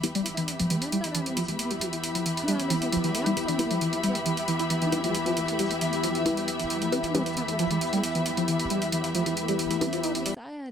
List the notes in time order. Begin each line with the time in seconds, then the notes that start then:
Already playing: E3 B3 E4 G4 E5 B5
0.04 E4 G4 B4, closed hi-hat
0.15 G3, closed hi-hat
0.26 closed hi-hat
0.37 E3, closed hi-hat
0.48 closed hi-hat
0.60 F3, closed hi-hat
0.70 E3, closed hi-hat
0.82 closed hi-hat
0.92 G3, closed hi-hat
1.04 closed hi-hat
1.15 E3, closed hi-hat
1.26 closed hi-hat
1.37 F3, closed hi-hat
1.48 E3, closed hi-hat
1.59 closed hi-hat
1.71 G3, closed hi-hat
1.81 closed hi-hat
1.93 E3, closed hi-hat
2.04 closed hi-hat
2.15 F3, closed hi-hat
2.26 E3, closed hi-hat
2.37 closed hi-hat
2.48 G3, closed hi-hat
2.60 closed hi-hat
2.70 E3 E4 G4 B4, closed hi-hat
2.82 closed hi-hat
2.92 F3, closed hi-hat
3.04 E3, closed hi-hat
3.15 closed hi-hat
3.26 G3, closed hi-hat
3.37 E4 G4 B4, closed hi-hat
3.48 E3, closed hi-hat
3.59 E4 G4 B4, closed hi-hat
3.71 F3, closed hi-hat
3.81 E3, closed hi-hat
3.93 closed hi-hat
4.04 G3, closed hi-hat
4.15 closed hi-hat
4.26 E3, closed hi-hat
4.37 closed hi-hat
4.48 E3, closed hi-hat
4.59 E4, closed hi-hat
4.70 E3, closed hi-hat
4.82 E3, closed hi-hat
4.92 E4 G4 B4, closed hi-hat
5.04 F3, closed hi-hat
5.15 closed hi-hat
5.26 F3, closed hi-hat
5.37 E3, closed hi-hat
5.48 closed hi-hat
5.59 G3, closed hi-hat
5.71 closed hi-hat
5.81 E3, closed hi-hat
5.93 closed hi-hat
6.04 F3, closed hi-hat
6.15 E3, closed hi-hat
6.26 E4 G4 B4, closed hi-hat
6.37 G3, closed hi-hat
6.48 closed hi-hat
6.60 E3, closed hi-hat
6.70 closed hi-hat
6.82 F3, closed hi-hat
6.92 E3 E4 G4 B4, closed hi-hat
7.04 closed hi-hat
7.15 G3 E4 G4 B4, closed hi-hat
7.26 closed hi-hat
7.37 E3, closed hi-hat
7.48 closed hi-hat
7.59 F3, closed hi-hat
7.71 E3, closed hi-hat
7.81 closed hi-hat
7.93 G3, closed hi-hat
8.04 closed hi-hat
8.15 E3, closed hi-hat
8.26 closed hi-hat
8.37 F3, closed hi-hat
8.48 E3, closed hi-hat
8.59 closed hi-hat
8.70 G3, closed hi-hat
8.82 closed hi-hat
8.92 E3, closed hi-hat
9.04 closed hi-hat
9.15 F3, closed hi-hat
9.26 E3, closed hi-hat
9.37 closed hi-hat
9.48 G3, closed hi-hat
9.59 closed hi-hat
9.71 E3, closed hi-hat
9.81 E4 G4 B4, closed hi-hat
9.93 F3, closed hi-hat
10.03 E3, closed hi-hat
10.15 closed hi-hat
10.26 G3, closed hi-hat